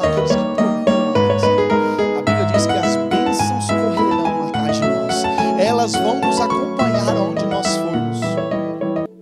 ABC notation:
X:1
M:4/4
L:1/16
Q:1/4=106
K:G#m
V:1 name="Grand piano"
d B c2 d2 c2 B c B G A2 G2 | [K:E] e2 d f e2 f a g2 e2 b a g2 | f d e2 f a g2 a2 f2 a b c'2 | e d c2 d f e2 f2 e c d2 c d |]
V:2 name="Grand piano"
D,,2 [=G,A,D]2 [G,A,D]2 [G,A,D]2 ^G,,2 [^G,B,D]2 [G,B,D]2 [G,B,D]2 | [K:E] G,,2 [G,B,E]2 [G,B,E]2 [G,B,E]2 G,,2 [G,B,E]2 [G,B,E]2 [G,B,E]2 | A,,2 [F,A,C]2 [F,A,C]2 [F,A,C]2 A,,2 [F,A,C]2 [F,A,C]2 [F,A,C]2 | ^A,,2 [E,=G,E]2 [E,G,E]2 [E,G,E]2 A,,2 [E,G,E]2 [E,G,E]2 [E,G,E]2 |]